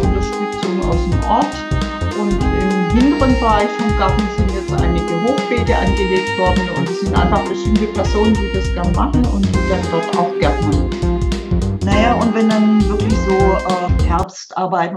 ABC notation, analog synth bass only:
X:1
M:4/4
L:1/16
Q:"Swing 16ths" 1/4=101
K:Fm
V:1 name="Analog synth bass" clef=bass
F,,,2 z A,,, z A,,, z A,,, z2 C,, C,, z F,, z _G,,, | F,,,2 z A,,, z A,,, z A,,, z2 C,, C,, z F,, z =D,, | D,,2 z F,, z F,, z F,, z2 A,, A,, z D, z =E,, | E,,2 z F,, z F,, z F,, z2 G,, G,, z E, z _G,, |
F,,3 z3 A,, A,, F,, z F, z2 F,, G,, _G,, | F,,3 z3 A,, A,, F,, z F, z2 F,, E,, =D,, |]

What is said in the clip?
Unterstützung aus dem Ort. Und im hinteren Bereich vom Garten sind jetzt einige Hochbeete angelegt worden und es sind einfach bestimmte Personen, die das gern machen und die dann dort auch gärtnern. Naja, und wenn dann wirklich so äh, Herbstarbeiten